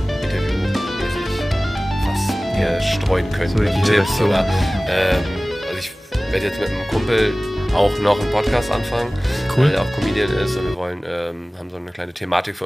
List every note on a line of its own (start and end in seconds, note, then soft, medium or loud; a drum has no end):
0.00 3.04 G3 medium
0.00 0.58 A#3 medium
0.00 0.59 D4 medium
0.00 3.03 D4 medium
0.00 0.59 F4 medium
0.00 3.03 F4 medium
0.00 0.59 A4 medium
0.09 0.24 E4 medium
0.09 0.22 D5 medium
0.23 0.46 G1 medium
0.23 0.36 C5 medium
0.23 ride medium
0.37 0.50 D4 medium
0.37 0.52 A4 medium
0.49 0.73 G2 medium
0.49 0.63 A#4 medium
0.49 kick medium
0.49 ride medium
0.65 0.75 C5 medium
0.74 1.36 A#3 medium
0.74 1.36 D4 medium
0.74 0.89 E4 medium
0.74 1.36 F4 medium
0.74 1.37 A4 medium
0.74 0.87 D5 loud
0.74 snare loud
0.74 ride medium
0.88 1.00 B4 medium
1.00 1.12 F1 medium
1.00 1.15 F4 medium
1.00 1.14 C5 medium
1.00 ride medium
1.16 1.27 F4 medium
1.26 1.37 G1 medium
1.26 1.39 A4 medium
1.26 ride medium
1.38 1.50 G1 loud
1.38 1.46 D4 medium
1.38 1.51 D5 medium
1.51 1.63 G1 loud
1.51 2.13 A#3 medium
1.51 2.13 D4 medium
1.51 2.13 F4 medium
1.51 2.14 G4 medium
1.51 1.64 E5 medium
1.51 kick loud
1.51 ride medium
1.64 1.78 E4 medium
1.64 1.77 F5 medium
1.75 2.00 G1 medium
1.75 1.89 G5 loud
1.75 ride medium
1.91 2.04 D4 medium
1.91 2.05 A5 medium
2.03 2.27 G2 medium
2.03 2.16 A#5 loud
2.03 kick medium
2.03 ride medium
2.16 2.29 A5 medium
2.28 2.90 A#3 medium
2.28 2.90 D4 medium
2.28 2.43 E4 medium
2.28 2.91 F4 medium
2.28 2.91 A4 medium
2.28 2.42 G5 loud
2.28 snare loud
2.28 ride medium
2.43 2.91 E5 medium
2.54 2.67 F1 medium
2.54 2.68 F4 medium
2.54 ride medium
2.79 2.92 G1 medium
2.79 ride medium
2.93 3.06 G1 loud
2.93 3.00 D4 medium
3.06 3.18 F#1 medium
3.06 4.60 F#3 medium
3.06 3.67 A3 medium
3.06 3.67 C#4 medium
3.06 6.13 C#4 medium
3.06 3.68 E4 medium
3.06 4.59 E4 medium
3.06 3.68 G#4 medium
3.06 4.60 G#4 medium
3.06 kick loud
3.06 ride medium
3.19 3.32 D#4 medium
3.31 3.55 F#1 medium
3.31 ride medium
3.45 3.58 C#4 medium
3.57 3.81 F#2 medium
3.57 kick medium
3.57 ride medium
3.67 3.75 E5 medium
3.75 3.84 G#5 medium
3.83 4.44 A3 medium
3.83 4.45 C#4 medium
3.83 3.97 E4 loud
3.83 4.45 E4 medium
3.83 4.45 G#4 medium
3.83 3.96 C#6 loud
3.83 snare loud
3.83 ride loud
4.00 4.11 B5 medium
4.09 4.21 E1 loud
4.09 4.23 F#4 medium
4.09 4.23 A5 medium
4.09 ride medium
4.25 4.36 C#5 medium
4.35 4.47 F#1 medium
4.35 4.49 E5 loud
4.35 ride medium
4.47 4.60 F#1 loud
4.47 4.54 D#4 medium
4.47 4.62 G#5 loud
4.60 4.70 D#2 loud
4.60 6.14 D#3 medium
4.60 6.13 A#3 medium
4.60 4.69 C#4 loud
4.60 4.69 C#4 medium
4.60 4.69 D#4 loud
4.60 4.69 D#4 medium
4.60 6.14 E4 medium
4.60 6.14 G4 medium
4.60 4.69 G4 loud
4.60 4.69 G4 medium
4.60 4.76 G5 medium
4.60 kick loud
4.60 snare medium
4.76 4.87 E5 medium
4.87 4.99 D#5 loud
5.00 5.12 D5 medium
5.12 5.22 D#2 medium
5.12 5.20 C#4 loud
5.12 5.21 C#4 medium
5.12 5.21 D#4 loud
5.12 5.21 D#4 medium
5.12 5.21 G4 loud
5.12 5.21 G4 medium
5.12 5.25 C#5 medium
5.12 kick medium
5.12 snare medium
5.25 5.36 A#4 medium
5.36 5.50 G#4 medium
5.51 5.63 B4 medium
5.63 5.79 C#5 medium
6.12 6.38 G#1 medium
6.12 6.76 A#3 medium
6.12 6.77 C#4 medium
6.12 6.77 D#4 medium
6.12 6.88 A#4 medium
6.12 6.94 C#5 medium
6.12 kick loud
6.12 closed hi-hat medium
6.17 6.77 F#4 medium
6.28 6.41 D#4 medium
6.40 closed hi-hat medium
6.53 6.67 C#4 medium
6.66 6.78 G#1 medium
6.66 closed hi-hat medium
6.92 7.04 F#1 medium
6.92 7.53 A#3 medium
6.92 7.53 C#4 medium
6.92 7.66 D#4 medium
6.92 7.05 D#4 medium
6.92 7.54 D#4 medium
6.92 7.65 F#4 medium
6.92 7.54 G#4 medium
6.92 snare loud
6.92 closed hi-hat medium
7.18 7.42 G#1 medium
7.18 7.31 F#4 medium
7.18 closed hi-hat medium
7.43 closed hi-hat medium
7.56 7.68 F#1 medium
7.56 7.63 D#4 medium
7.69 7.93 G#1 medium
7.69 8.31 A#3 medium
7.69 8.31 C#4 soft
7.69 8.31 D#4 medium
7.69 8.19 D#4 medium
7.69 8.31 F#4 medium
7.69 8.20 G#4 medium
7.69 kick medium
7.69 closed hi-hat medium
7.82 7.95 D#4 medium
7.95 closed hi-hat medium
8.08 8.21 C#4 medium
8.21 8.33 G#1 medium
8.21 8.45 E4 medium
8.21 8.45 G#4 medium
8.21 closed hi-hat medium
8.46 8.58 F#1 medium
8.46 9.08 A#3 medium
8.46 9.08 C#4 medium
8.46 8.61 D#4 medium
8.46 9.09 D#4 medium
8.46 9.09 F#4 medium
8.46 9.01 A#4 medium
8.46 9.01 C#5 medium
8.46 kick medium
8.46 snare loud
8.46 closed hi-hat medium
8.72 8.96 G#1 medium
8.72 8.86 F#4 medium
8.72 closed hi-hat medium
8.99 closed hi-hat medium
9.11 9.23 F#1 medium
9.11 9.19 D#4 medium
9.24 9.48 B1 loud
9.24 9.85 A3 medium
9.24 9.86 C#4 medium
9.24 9.86 E4 medium
9.24 9.86 F#4 medium
9.24 9.73 A4 medium
9.24 9.76 C#5 medium
9.24 kick loud
9.24 closed hi-hat medium
9.38 9.51 D#4 medium
9.51 closed hi-hat medium
9.64 9.77 C#4 medium
9.76 9.88 B1 medium
9.76 10.00 A4 medium
9.76 10.03 C#5 medium
9.76 closed hi-hat medium
10.01 10.13 A1 medium
10.01 10.62 A3 medium
10.01 10.63 C#4 medium
10.01 10.75 C#4 medium
10.01 10.63 E4 medium
10.01 10.15 E4 medium
10.01 10.75 F#4 medium
10.01 10.63 G#4 medium
10.01 snare loud
10.01 closed hi-hat medium
10.28 10.51 B1 medium
10.28 10.41 F#4 medium
10.28 closed hi-hat medium
10.53 closed hi-hat medium
10.66 10.75 A1 medium
10.66 10.73 D#4 medium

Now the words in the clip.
interviewmäßig was mir Ja. streuen können So oder Tipps Redaktion oder so, ähm, also ich werde jetzt mit einem Kumpel auch noch einen Podcast anfangen, Cool. äh, der auch Comedian ist und wir wollen ähm, haben so eine kleine Thematik für